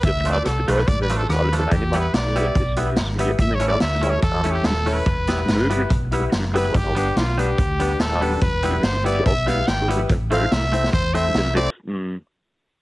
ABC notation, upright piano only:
X:1
M:4/4
L:1/8
Q:"Swing" 1/4=143
K:Ephr
V:1 name="Upright piano"
z8 | z [GBe] z [GBe] z [GBe] z [GBe] | z [EA^c] z [EAc] z [EAc] z [EAc] | z [EGB] z [EGB] z [EGB] z [EGB] |
z [DGB] z [DGB] z [DGB] z [DGB] | z [EGB] z [EGB] z [EGB] z [EGB] | z [EAc] z [EAc] z [EAc] z [EAc] |]